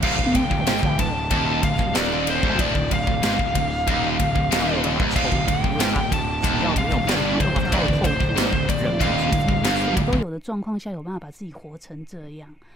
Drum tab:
CC |x---------------|----------------|x---------------|----------------|
RD |--x-x-x-x-x-x-x-|x-x-x-x-x-x-x-x-|--x-x-x-x-x-x-x-|x-x-x-x-x-x-x-x-|
SD |----o-------o---|----o-------o---|----o-------o---|----o-------o---|
BD |oooo-oo-o-oo---o|oooo-oo-o-oo---o|oooo-oo-o-oo--oo|oooo-oo-o-oo--oo|